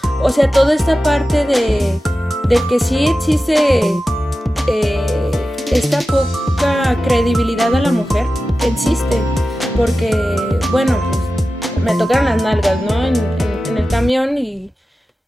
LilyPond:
<<
  \new Staff \with { instrumentName = "Synth bell" } { \time 4/4 \key f \lydian \tempo 4 = 119 c'''4 bes''4 bes''4. r8 | f'''8 e'''8 d'''4 c'''4 c'''8 c'''8 | d'''4 d'''2 r4 | e'''8 d'''8 c'''4 c'''8 e'''8 d'''4 |
c'''4 bes''4 bes''4. r8 | f'''8 e'''8 d'''8 c'''2 c'''8 | b''4 a''2 r4 | }
  \new Staff \with { instrumentName = "Grand piano" } { \time 4/4 \key f \lydian <bes c' e' g' bes'>4~ <bes c' e' g' bes'>16 r16 <bes c' e' g' bes'>16 <bes c' e' g' bes'>8 r16 <bes c' e' g' bes'>4~ <bes c' e' g' bes'>16 r16 | <a c' f' a' c''>4~ <a c' f' a' c''>16 r16 <a c' f' a' b'>16 <a c' f' a' c''>4. r8. | <a d' f' a' d''>4~ <a d' f' a' d''>16 r16 <a d' f' a' d''>16 <a d' f' a' d''>8 r16 <a d' f' a' d''>4~ <a d' f' a' d''>16 r16 | <c' e' f' a' c''>4~ <c' e' f' a' c''>16 r16 <c' e' f' a' c''>16 <c' e' f' a' b'>4. r8. |
<c' e' g' bes' c''>4~ <c' e' g' bes' c''>16 r16 <c' e' g' bes' c''>16 <c' e' g' bes' c''>8 r16 <c' e' g' bes' c''>4~ <c' e' g' bes' c''>16 r16 | <a c' f' a' c''>4~ <a c' f' a' c''>16 r16 <a c' f' a' c''>16 <a c' f' a' c''>4. r8. | <a b e' a' b'>4~ <a b e' a' b'>16 r16 <a b e' a' b'>16 <a b e' a' d''>8 r16 <a b e' a' b'>4~ <a b e' a' b'>16 r16 | }
  \new Staff \with { instrumentName = "String machine" } { \time 4/4 \key f \lydian r1 | r1 | r1 | <f c' g' a' e''>1 |
<c g bes d'>1 | <a c' f'>1 | <a b e'>1 | }
  \new Staff \with { instrumentName = "FM bass" } { \clef bass \time 4/4 \key f \lydian c,8. c,8. c,4.~ c,16 c,16 e,8 | f,8. f,8. f,4.~ f,16 f,16 f8 | d,8. d,8. d,4.~ d,16 d,16 d8 | f,8. f,8. f,4.~ f,16 f,16 f8 |
c,8. c,8. c,4.~ c,16 c,16 e,8 | f,8. f,8. f,4.~ f,16 f,16 f8 | e,8. e,8. e,4.~ e,16 e,16 b,,8 | }
  \new DrumStaff \with { instrumentName = "Drums" } \drummode { \time 4/4 <hh bd>8 hh16 bd16 <hc hh sn>8 <hh bd>8 hh8 <hh bd>8 <hc hh sn>8 hho8 | <hh bd>8 hh16 bd16 <hc hh sn>8 <hh bd>8 <hh bd>8 <hh bd>8 <hc hh sn>8 hho8 | <hh bd>8 hh16 bd16 <hc hh sn>8 <hh bd>8 hh8 <hh bd>8 \tuplet 3/2 { <hh sn>16 sn16 sn16 <hho sn>16 sn16 sn16 } | <cymc bd>8 hh16 bd16 <hc hh sn>8 <hh bd>8 <hh bd>8 <hh bd>8 <hc hh sn>8 hho8 |
<hh bd>8 hh16 bd16 <hc hh sn>8 <hh bd>8 hh8 <hh bd>8 <hc hh sn>8 hho8 | <hh bd>8 hh16 bd16 <hc hh sn>8 <hh bd>8 <hh bd>8 <hh bd>8 <hc hh sn>8 hho8 | <hh bd>8 hh16 bd16 <hc hh sn>8 <hh bd>8 hh8 <hh bd>8 <hh tommh>8 <hho toml>16 tomfh16 | }
>>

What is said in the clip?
o sea, toda esta parte de, de que sí existe eh, esta poca credibilidad a la mujer, existe, porque, bueno, pues me tocaron las nalgas, ¿no? En, en, en el camión y,